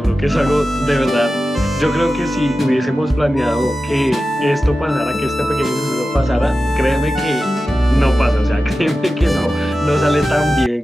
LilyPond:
<<
  \new Staff \with { instrumentName = "Harmonica" } { \time 3/4 \key e \minor \tempo 4 = 118 r8 e''4. d''4 | c''8 b'2 r8 | r8 b''4. a''4 | r8 e'''4. c'''4 |
r8 a''4. fis''8 e''8 | d''2 r4 | d''8 d''8 e''4 g''4 | }
  \new Staff \with { instrumentName = "Harmonium" } { \time 3/4 \key e \minor r2. | r2. | r2. | r2. |
r2. | r2. | <e d' g'>2. | }
  \new Staff \with { instrumentName = "Steel-string acoustic guitar" } { \time 3/4 \key e \minor << { g8 b4 d'8 g'8 b8 | r8 b4 d'4. | r8 d'4 e'8 e'8 d'8 | r8 d'4 e'8 e'8 d'8 |
r8 a4 d'8 e'16 fis'16 g16 a16 | r8 a4 d'4. | g8 d'4 g'4. | } \\ { g,4 d2 | g,4 d4 b,8 c8 | d4 a2 | d4 a2 |
b,4 d2 | b,4 d4 c8 d8 | e,4 r4. e,8 | } >> }
  \new Staff \with { instrumentName = "Upright bass" } { \clef bass \time 3/4 \key e \minor g,,2 r4 | g,,2 r4 | d,2 r4 | d,2 r4 |
b,,2 r4 | b,,2 r4 | e,2 b,,4 | }
  \new DrumStaff \with { instrumentName = "Drums" } \drummode { \time 3/4 <hh bd>4 hh4 <hh sn>4 | <hh bd>4 hh4 <hh sn>4 | <hh bd>4 hh4 <hh sn>4 | <hh bd>4 hh4 <hh sn>4 |
<hh bd>4 hh4 <hh sn>4 | <hh bd>4 hh4 \tuplet 3/2 { sn8 sn8 sn8 } | <hh bd>4 hh4 <hh sn>4 | }
>>